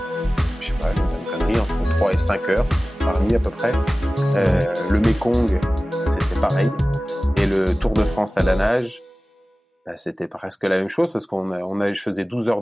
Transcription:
Already playing: supersaw synth E3 G#3 B3
0.09 digital synth lead B4
0.24 sub bass E1, closed hi-hat
0.38 sub bass E2, kick, snare, clap, closed hi-hat
0.53 closed hi-hat
0.68 sub bass E1
0.82 sub bass D#1, closed hi-hat
0.96 sub bass E1, synth stab B3 E4 G#4, kick, closed hi-hat
1.11 closed hi-hat
1.26 digital synth lead B4
1.40 sub bass E1, synth stab B3 E4 G#4, closed hi-hat
1.54 kick, snare, clap, closed hi-hat
1.69 sub bass E1, synth stab B3 E4 G#4, closed hi-hat
1.84 sub bass E2, digital synth lead C#5
1.98 closed hi-hat
2.13 sub bass E2, digital synth lead B4, kick, closed hi-hat
2.28 closed hi-hat
2.42 digital synth lead B4
2.57 sub bass E1, closed hi-hat
2.71 sub bass E2, kick, snare, clap, closed hi-hat
2.86 closed hi-hat
3.00 sub bass C#2, supersaw synth E3 C#4, synth stab C#4 E4 G#4
3.15 sub bass C2, closed hi-hat
3.30 sub bass C#2, kick, closed hi-hat
3.44 closed hi-hat
3.59 digital synth lead B4, open hi-hat
3.73 sub bass C#2, synth stab C#4 E4 G#4, closed hi-hat
3.87 kick, snare, clap, closed hi-hat, tambourine
4.02 sub bass C#2, synth stab C#4 E4 G#4, closed hi-hat
4.17 sub bass C#3, digital synth lead C#5, open hi-hat
4.32 closed hi-hat
4.46 sub bass C#3, digital synth lead B4, kick, closed hi-hat
4.61 closed hi-hat
4.75 digital synth lead B4, open hi-hat
4.90 sub bass C#2, closed hi-hat
5.04 sub bass C#3, kick, snare, clap, closed hi-hat, tambourine
5.19 closed hi-hat
5.33 sub bass C#2, open hi-hat
5.48 sub bass C2, closed hi-hat
5.62 sub bass C#2, synth stab C#4 E4 G#4, kick, closed hi-hat
5.77 closed hi-hat
5.92 digital synth lead B4, open hi-hat
6.06 sub bass C#2, synth stab C#4 E4 G#4, closed hi-hat
6.20 kick, snare, clap, closed hi-hat, tambourine
6.35 sub bass C#2, synth stab C#4 E4 B4, closed hi-hat
6.50 sub bass C#3, digital synth lead C#5, open hi-hat
6.65 closed hi-hat
6.79 sub bass C#3, digital synth lead B4, kick, closed hi-hat
6.94 closed hi-hat
7.08 digital synth lead B4, open hi-hat
7.23 sub bass C#2, closed hi-hat
7.37 sub bass C#3, kick, snare, clap, closed hi-hat, tambourine
7.52 closed hi-hat
7.67 sub bass C#2, open hi-hat
7.81 sub bass D#1, closed hi-hat
7.96 sub bass E1, supersaw synth E3 G#3 B3, synth stab B3 E4 G#4, digital synth lead B4, kick, snare, tambourine
8.39 sub bass E1, synth stab B3 E4 G#4, digital synth lead B4, kick, crash, tambourine

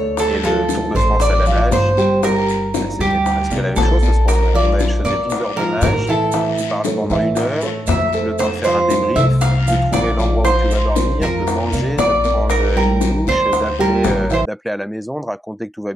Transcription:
Already playing: upright bass D2, grand piano A3 A4 D5, cuban tres C#5
0.17 cuban tres A4, high bongo, long guiro, maracas
0.43 grand piano F3 F4 F5, cuban tres A4, high bongo, maracas
0.68 high bongo, short guiro, maracas
0.95 upright bass A1, grand piano A3 A4 D5, cuban tres C5, high bongo, short guiro, maracas
1.20 cuban tres D5, high bongo, long guiro, maracas
1.46 grand piano F3 F4 F5, high bongo, maracas
1.71 upright bass G1, cuban tres C5, high bongo, low bongo, short guiro, maracas
1.97 grand piano G3 G4 G5, short guiro, maracas
2.23 grand piano G3 G4 G5, cuban tres A#4, high bongo, long guiro, maracas
2.49 high bongo, maracas
2.74 grand piano A#3 A#4 D5, high bongo, short guiro, maracas
2.99 upright bass D2, grand piano G3 G4 G5, cuban tres G4, high bongo, short guiro, maracas
3.26 high bongo, long guiro, maracas
3.50 upright bass C2, grand piano A#3 A#4 D5, high bongo, maracas
3.76 upright bass A#1, cuban tres A4, high bongo, low bongo, short guiro, maracas
4.02 grand piano A#3 A#4 D5, short guiro, maracas
4.28 cuban tres A#4, high bongo, long guiro, maracas
4.54 grand piano F3 F4 F5, cuban tres D5, high bongo
4.79 high bongo, short guiro, maracas
5.05 upright bass A#2, grand piano A#3 A#4 D5, cuban tres D5, high bongo, short guiro, maracas
5.30 high bongo, long guiro, maracas
5.56 grand piano F3 F4 F5, cuban tres A#4, high bongo
5.81 upright bass A2, cuban tres A#4, high bongo, low bongo, short guiro, maracas
6.07 grand piano E3 E4 E5, cuban tres A4, short guiro, maracas
6.32 grand piano E3 E4 E5, high bongo, long guiro, maracas
6.58 high bongo, maracas
6.84 grand piano A3 A4 C#5, high bongo, short guiro, maracas
7.10 upright bass A2, grand piano E3 E4 E5, high bongo, short guiro, maracas
7.35 high bongo, long guiro, maracas
7.61 grand piano A3 A4 C#5, high bongo, maracas
7.87 upright bass F2, cuban tres E5, high bongo, low bongo, short guiro, maracas
8.13 grand piano A3 A4 C5, short guiro, maracas
8.38 cuban tres C5, high bongo, long guiro, maracas
8.64 grand piano F3 F4 F5, cuban tres C5, high bongo, maracas
8.90 high bongo, short guiro, maracas
9.15 upright bass C2, grand piano A3 A4 C5, cuban tres E5, high bongo, short guiro, maracas
9.41 cuban tres F5, high bongo, long guiro, maracas
9.67 grand piano F3 F4 F5, high bongo, maracas
9.92 upright bass A#1, cuban tres D5, high bongo, low bongo, short guiro, maracas
10.18 grand piano F3 F4 F5, short guiro, maracas
10.44 grand piano F3 F4 F5, cuban tres C5, high bongo, long guiro, maracas
10.70 high bongo, maracas
10.95 grand piano A#3 A#4 D5, high bongo, short guiro, maracas
11.20 upright bass F2, grand piano F3 F4 F5, cuban tres A#4, high bongo, short guiro, maracas
11.47 high bongo, long guiro, maracas
11.72 upright bass C2, grand piano A#3 A#4 D5, high bongo, maracas
11.98 upright bass A#1, cuban tres D5, high bongo, low bongo, short guiro, maracas
12.24 grand piano A#3 A#4 D5, short guiro, maracas
12.50 cuban tres A#4, high bongo, long guiro, maracas
12.76 grand piano G3 G4 G5, cuban tres A#4, high bongo
13.01 high bongo, short guiro, maracas
13.27 upright bass D2, grand piano A#3 A#4 D5, cuban tres C5, high bongo, short guiro, maracas
13.52 high bongo, long guiro, maracas
13.79 grand piano G3 G4 G5, cuban tres A#4, high bongo
14.04 upright bass A1, high bongo, low bongo, short guiro, maracas
14.30 grand piano E3 E4 E5, cuban tres C5, short guiro, maracas

